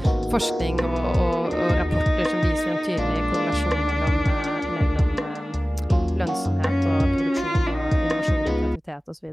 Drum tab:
HH |xxxxxxxxxx-xxxx-|xxxxxxxxxx-xxxx-|xxxxxxxxxx-xxxx-|
SD |----r-------r---|----r-------r---|----r-------r---|
BD |o-----o--o-o-o--|------oo--oo----|o-----o--o-o-o--|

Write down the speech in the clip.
forskning og, og, og rapporter som viser en tydelig korrelasjon mellom, uh, mellom uh, lønnsomhet og produksjon og innovasjon og kreativitet osv.